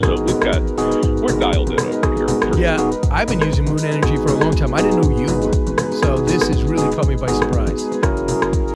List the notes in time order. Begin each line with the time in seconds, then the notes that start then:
0.03 G#1 G#3 B3 D#4 F#4 G#4 A#4 B4, kick, cross-stick, closed hi-hat, high conga, low conga, shaker
0.17 closed hi-hat, shaker
0.28 open hi-hat, muted conga, low conga, shaker
0.42 G#1, cross-stick, closed hi-hat, shaker
0.53 kick, closed hi-hat, muted conga, high conga, shaker
0.67 shaker
0.78 D#1 B3 D#4 F#4 G#4, open hi-hat, muted conga, high conga, shaker
0.92 closed hi-hat, shaker
1.03 G#2, kick, closed hi-hat, muted conga, shaker
1.17 shaker
1.28 G#1, open hi-hat, low conga, shaker
1.41 closed hi-hat, muted conga, shaker
1.53 kick, closed hi-hat, shaker
1.67 D#1, closed hi-hat, muted conga, high conga, shaker
1.78 cross-stick, open hi-hat, high conga, low conga, shaker
1.92 closed hi-hat, muted conga, shaker
2.03 G#1 B3 D#4 F#4 G#4, kick, cross-stick, closed hi-hat, high conga, low conga, shaker
2.17 closed hi-hat, shaker
2.28 open hi-hat, muted conga, low conga, shaker
2.42 G#1, cross-stick, closed hi-hat, shaker
2.53 kick, closed hi-hat, muted conga, high conga, shaker
2.67 shaker
2.77 D#1 B3 D#4 F#4 G#4, open hi-hat, muted conga, high conga, shaker
2.92 closed hi-hat, shaker
3.03 G#2, kick, closed hi-hat, muted conga, shaker
3.17 shaker
3.28 G#1, open hi-hat, low conga, shaker
3.41 cross-stick, closed hi-hat, muted conga, shaker
3.53 kick, closed hi-hat, shaker
3.66 D#1, closed hi-hat, muted conga, high conga, shaker
3.77 open hi-hat, shaker
3.92 closed hi-hat, muted conga, shaker
4.03 G#1 B3 D#4 F#4 G#4, kick, cross-stick, closed hi-hat, high conga, low conga, shaker
4.16 closed hi-hat, shaker
4.27 open hi-hat, muted conga, low conga, shaker
4.41 G#1, cross-stick, closed hi-hat, shaker
4.52 kick, closed hi-hat, muted conga, high conga, shaker
4.67 shaker
4.77 D#1 B3 D#4 F#4 G#4, open hi-hat, muted conga, high conga, shaker
4.91 closed hi-hat, shaker
5.03 G#2, kick, closed hi-hat, muted conga, shaker
5.17 shaker
5.27 G#1, open hi-hat, low conga, shaker
5.41 closed hi-hat, muted conga, shaker
5.53 kick, closed hi-hat, shaker
5.66 D#1, closed hi-hat, muted conga, high conga, shaker
5.78 cross-stick, open hi-hat, high conga, low conga, shaker
5.92 closed hi-hat, muted conga, shaker
6.02 G#1 B3 D#4 F#4 G#4, kick, cross-stick, closed hi-hat, high conga, low conga, shaker
6.17 closed hi-hat, shaker
6.27 open hi-hat, muted conga, low conga, shaker
6.41 G#1, cross-stick, closed hi-hat, shaker
6.52 kick, closed hi-hat, muted conga, high conga, shaker
6.67 shaker
6.77 D#1 B3 D#4 F#4 G#4, open hi-hat, muted conga, high conga, shaker
6.92 closed hi-hat, shaker
7.03 D#1, kick, closed hi-hat, muted conga, shaker
7.18 shaker
7.27 G#1 B3 D#4 F#4 G#4, open hi-hat, low conga, shaker
7.41 cross-stick, closed hi-hat, muted conga, shaker
7.53 kick, closed hi-hat, shaker
7.67 G#1, closed hi-hat, muted conga, high conga, shaker
7.78 open hi-hat, shaker
7.92 closed hi-hat, muted conga, shaker
8.02 F#1 F#3 C#4 E4 F#4 A#4, kick, cross-stick, closed hi-hat, high conga, low conga, shaker
8.17 closed hi-hat, shaker
8.28 open hi-hat, muted conga, low conga, shaker
8.42 F#1, cross-stick, closed hi-hat, shaker
8.53 kick, closed hi-hat, muted conga, high conga, shaker
8.67 shaker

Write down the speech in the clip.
So we've got we're dialed in over here for yeah, sure. I've been using Moon Energy for a long time. I didn't know you were. So this has really caught me by surprise.